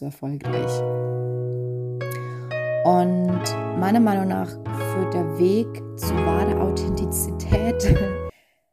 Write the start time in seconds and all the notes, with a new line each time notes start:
0.44 B2 A#3 D#4
0.49 F#4 B4
2.01 C#5
2.51 D#5
3.28 A2
3.32 A3 C#4
3.40 G#4 E5
4.65 A2 A3
4.73 C#4 G#4
4.80 C#5
6.02 E2 G#3
6.09 C#4
6.14 F#4 G#4
7.52 B4
7.95 C#5